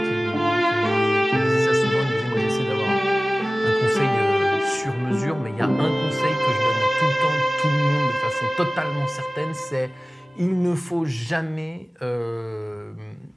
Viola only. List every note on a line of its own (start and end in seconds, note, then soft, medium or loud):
0.00 0.34 F4 medium
0.35 0.86 F4 loud
0.84 1.37 G4 loud
1.35 2.38 A4 loud
2.37 3.43 G4 medium
3.41 3.98 A4 medium
3.96 5.10 G4 medium
5.69 9.60 C5 medium